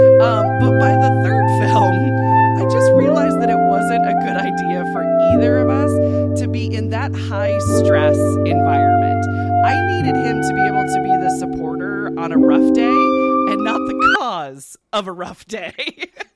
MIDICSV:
0, 0, Header, 1, 3, 480
1, 0, Start_track
1, 0, Key_signature, 1, "major"
1, 0, Tempo, 784314
1, 381, Time_signature, 6, 3, 24, 8
1, 8663, End_track
2, 0, Start_track
2, 0, Title_t, "Soft synth lead"
2, 0, Program_c, 0, 80
2, 0, Note_on_c, 0, 72, 86
2, 149, Note_on_c, 0, 76, 88
2, 158, Note_off_c, 0, 72, 0
2, 269, Note_on_c, 0, 79, 107
2, 278, Note_off_c, 0, 76, 0
2, 869, Note_on_c, 0, 81, 109
2, 879, Note_off_c, 0, 79, 0
2, 1109, Note_on_c, 0, 79, 94
2, 1118, Note_off_c, 0, 81, 0
2, 1345, Note_off_c, 0, 79, 0
2, 1350, Note_on_c, 0, 81, 104
2, 1569, Note_off_c, 0, 81, 0
2, 1591, Note_on_c, 0, 72, 87
2, 1833, Note_on_c, 0, 76, 92
2, 1843, Note_off_c, 0, 72, 0
2, 2074, Note_on_c, 0, 77, 112
2, 2083, Note_off_c, 0, 76, 0
2, 2554, Note_on_c, 0, 79, 99
2, 2563, Note_off_c, 0, 77, 0
2, 3033, Note_on_c, 0, 76, 87
2, 3042, Note_off_c, 0, 79, 0
2, 3277, Note_on_c, 0, 74, 88
2, 3286, Note_off_c, 0, 76, 0
2, 4229, Note_off_c, 0, 74, 0
2, 4476, Note_on_c, 0, 74, 97
2, 5205, Note_on_c, 0, 77, 102
2, 5214, Note_off_c, 0, 74, 0
2, 5793, Note_off_c, 0, 77, 0
2, 5806, Note_on_c, 0, 77, 94
2, 5920, Note_on_c, 0, 79, 95
2, 5929, Note_off_c, 0, 77, 0
2, 6151, Note_off_c, 0, 79, 0
2, 6161, Note_on_c, 0, 78, 108
2, 7326, Note_off_c, 0, 78, 0
2, 7836, Note_on_c, 0, 86, 108
2, 8284, Note_off_c, 0, 86, 0
2, 8321, Note_on_c, 0, 87, 92
2, 8406, Note_off_c, 0, 87, 0
2, 8563, Note_on_c, 0, 91, 121
2, 8663, Note_off_c, 0, 91, 0
2, 8663, End_track
3, 0, Start_track
3, 0, Title_t, "Tine electric piano"
3, 0, Program_c, 1, 4
3, 0, Control_c, 1, 64, 127
3, 0, Note_on_c, 1, 45, 72
3, 0, Note_on_c, 1, 60, 68
3, 0, Note_on_c, 1, 64, 72
3, 0, Note_on_c, 1, 67, 72
3, 0, Note_on_c, 1, 72, 79
3, 344, Note_off_c, 1, 45, 0
3, 350, Note_off_c, 1, 60, 0
3, 357, Note_off_c, 1, 64, 0
3, 358, Note_on_c, 1, 45, 65
3, 363, Note_off_c, 1, 67, 0
3, 370, Note_off_c, 1, 72, 0
3, 372, Note_on_c, 1, 60, 56
3, 382, Note_on_c, 1, 64, 57
3, 397, Note_on_c, 1, 67, 57
3, 411, Note_on_c, 1, 72, 66
3, 1785, Note_off_c, 1, 45, 0
3, 1792, Note_off_c, 1, 60, 0
3, 1797, Note_off_c, 1, 64, 0
3, 1798, Note_on_c, 1, 53, 55
3, 1805, Note_off_c, 1, 67, 0
3, 1810, Note_on_c, 1, 60, 50
3, 1811, Note_off_c, 1, 72, 0
3, 1824, Note_on_c, 1, 62, 49
3, 1828, Control_c, 1, 64, 0
3, 1836, Note_on_c, 1, 67, 52
3, 1848, Note_on_c, 1, 69, 66
3, 1933, Control_c, 1, 64, 127
3, 3225, Note_off_c, 1, 53, 0
3, 3231, Note_off_c, 1, 60, 0
3, 3238, Note_off_c, 1, 62, 0
3, 3240, Note_on_c, 1, 43, 59
3, 3244, Note_off_c, 1, 67, 0
3, 3250, Note_off_c, 1, 69, 0
3, 3253, Note_on_c, 1, 59, 49
3, 3267, Note_on_c, 1, 62, 53
3, 3270, Control_c, 1, 64, 0
3, 3278, Note_on_c, 1, 66, 48
3, 3291, Note_on_c, 1, 69, 64
3, 3387, Control_c, 1, 64, 127
3, 4666, Note_off_c, 1, 43, 0
3, 4672, Note_off_c, 1, 59, 0
3, 4679, Note_off_c, 1, 62, 0
3, 4683, Note_on_c, 1, 43, 57
3, 4685, Note_off_c, 1, 66, 0
3, 4692, Note_off_c, 1, 69, 0
3, 4694, Note_on_c, 1, 58, 44
3, 4704, Note_on_c, 1, 62, 56
3, 4710, Control_c, 1, 64, 0
3, 4714, Note_on_c, 1, 67, 54
3, 4725, Note_on_c, 1, 65, 56
3, 4735, Note_on_c, 1, 59, 50
3, 4736, Note_on_c, 1, 69, 69
3, 4737, Note_off_c, 1, 58, 0
3, 4809, Control_c, 1, 64, 127
3, 6107, Note_off_c, 1, 43, 0
3, 6118, Note_off_c, 1, 62, 0
3, 6120, Note_on_c, 1, 50, 57
3, 6123, Note_off_c, 1, 67, 0
3, 6129, Note_off_c, 1, 65, 0
3, 6132, Note_on_c, 1, 60, 56
3, 6134, Note_off_c, 1, 59, 0
3, 6134, Note_off_c, 1, 69, 0
3, 6143, Note_on_c, 1, 64, 57
3, 6149, Control_c, 1, 64, 0
3, 6158, Note_on_c, 1, 66, 54
3, 6170, Note_on_c, 1, 69, 72
3, 6264, Control_c, 1, 64, 127
3, 7546, Note_off_c, 1, 50, 0
3, 7550, Note_off_c, 1, 60, 0
3, 7558, Note_off_c, 1, 64, 0
3, 7558, Note_on_c, 1, 60, 77
3, 7565, Note_off_c, 1, 66, 0
3, 7571, Note_off_c, 1, 69, 0
3, 7573, Note_on_c, 1, 63, 71
3, 7588, Control_c, 1, 64, 0
3, 7593, Note_on_c, 1, 67, 66
3, 7608, Note_on_c, 1, 72, 79
3, 7707, Control_c, 1, 64, 127
3, 8663, Note_off_c, 1, 60, 0
3, 8663, Note_off_c, 1, 63, 0
3, 8663, Note_off_c, 1, 67, 0
3, 8663, Note_off_c, 1, 72, 0
3, 8663, End_track
0, 0, End_of_file